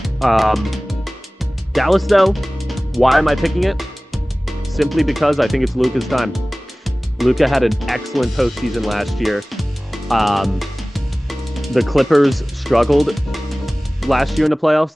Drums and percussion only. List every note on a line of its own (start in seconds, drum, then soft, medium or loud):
0.05 kick loud
0.05 closed hi-hat medium
0.22 closed hi-hat medium
0.39 snare loud
0.39 closed hi-hat medium
0.56 snare soft
0.56 closed hi-hat medium
0.65 snare soft
0.73 snare soft
0.73 closed hi-hat medium
0.90 kick loud
0.90 closed hi-hat medium
1.07 snare loud
1.07 closed hi-hat medium
1.24 closed hi-hat medium
1.41 kick loud
1.41 closed hi-hat medium
1.58 kick medium
1.58 closed hi-hat medium
1.75 snare loud
1.75 closed hi-hat medium
1.92 closed hi-hat medium
2.09 closed hi-hat medium
2.19 snare soft
2.26 kick loud
2.26 closed hi-hat medium
2.35 snare soft
2.43 snare loud
2.43 closed hi-hat medium
2.60 closed hi-hat medium
2.69 snare soft
2.77 kick loud
2.77 closed hi-hat medium
2.94 closed hi-hat medium
3.11 snare loud
3.11 closed hi-hat medium
3.28 snare soft
3.28 closed hi-hat medium
3.38 snare soft
3.46 snare soft
3.46 closed hi-hat medium
3.63 kick loud
3.63 closed hi-hat medium
3.80 snare loud
3.80 closed hi-hat medium
3.97 closed hi-hat medium
4.13 kick loud
4.13 closed hi-hat medium
4.30 kick medium
4.30 closed hi-hat medium
4.48 snare loud
4.48 closed hi-hat medium
4.65 closed hi-hat medium
4.82 closed hi-hat medium
4.91 snare soft
4.99 kick loud
4.99 closed hi-hat medium
5.08 snare soft
5.16 snare loud
5.16 closed hi-hat loud
5.33 closed hi-hat medium
5.42 snare soft
5.50 kick loud
5.50 closed hi-hat loud
5.67 closed hi-hat medium
5.84 snare loud
5.84 closed hi-hat loud
6.01 snare soft
6.01 closed hi-hat medium
6.10 snare soft
6.18 snare soft
6.18 closed hi-hat loud
6.35 kick loud
6.35 closed hi-hat medium
6.52 snare loud
6.52 closed hi-hat loud
6.69 closed hi-hat medium
6.86 kick loud
6.86 closed hi-hat loud
7.03 kick medium
7.03 closed hi-hat medium
7.20 snare loud
7.20 closed hi-hat loud
7.38 closed hi-hat medium
7.47 snare soft
7.55 closed hi-hat loud
7.72 kick loud
7.72 closed hi-hat medium
7.81 snare soft
7.89 snare loud
7.89 closed hi-hat loud
8.06 closed hi-hat medium
8.15 snare soft
8.23 kick loud
8.23 closed hi-hat loud
8.23 crash loud
8.23 ride medium
8.40 kick medium
8.40 closed hi-hat medium
8.57 snare loud
8.57 closed hi-hat loud
8.57 ride medium
8.66 closed hi-hat soft
8.74 closed hi-hat medium
8.83 snare soft
8.83 closed hi-hat soft
8.91 closed hi-hat loud
8.91 ride medium
9.00 closed hi-hat soft
9.08 kick loud
9.08 closed hi-hat medium
9.25 snare loud
9.25 closed hi-hat loud
9.25 ride medium
9.42 closed hi-hat medium
9.52 snare medium
9.59 kick loud
9.59 closed hi-hat medium
9.59 ride medium
9.76 closed hi-hat medium
9.93 snare loud
9.93 closed hi-hat medium
9.93 ride medium
10.03 closed hi-hat soft
10.10 closed hi-hat medium
10.20 snare soft
10.20 closed hi-hat soft
10.27 closed hi-hat loud
10.27 ride medium
10.36 snare soft
10.36 closed hi-hat soft
10.44 kick loud
10.44 closed hi-hat medium
10.61 snare loud
10.61 closed hi-hat loud
10.61 ride medium
10.78 snare soft
10.78 closed hi-hat medium
10.95 kick loud
10.95 closed hi-hat medium
10.95 ride medium
11.13 kick medium
11.13 closed hi-hat medium
11.30 snare loud
11.30 closed hi-hat medium
11.30 ride medium
11.39 closed hi-hat soft
11.47 closed hi-hat medium
11.56 snare soft
11.56 closed hi-hat soft
11.64 closed hi-hat medium
11.64 ride medium
11.73 closed hi-hat soft
11.81 kick loud
11.81 closed hi-hat medium
11.98 snare loud
11.98 closed hi-hat medium
11.98 ride medium
12.15 closed hi-hat medium
12.24 snare soft
12.32 kick loud
12.32 closed hi-hat medium
12.32 ride medium
12.49 closed hi-hat medium
12.66 snare loud
12.66 closed hi-hat medium
12.66 ride medium
12.75 closed hi-hat soft
12.83 closed hi-hat medium
12.92 snare soft
12.92 closed hi-hat soft
13.00 closed hi-hat medium
13.00 ride medium
13.09 snare soft
13.09 closed hi-hat soft
13.17 kick loud
13.17 closed hi-hat medium
13.34 snare loud
13.34 closed hi-hat medium
13.34 ride medium
13.51 snare soft
13.51 closed hi-hat medium
13.68 kick loud
13.68 closed hi-hat medium
13.68 ride medium
13.85 kick medium
13.85 closed hi-hat medium
14.03 snare loud
14.03 closed hi-hat medium
14.03 ride medium
14.12 closed hi-hat soft
14.20 closed hi-hat medium
14.29 snare soft
14.29 closed hi-hat soft
14.37 closed hi-hat medium
14.37 ride medium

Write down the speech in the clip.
Um, Dallas, though, why am I picking it? Simply because I think it's Luka's time. Luka had an excellent postseason last year. Um, the Clippers struggled last year in the playoffs.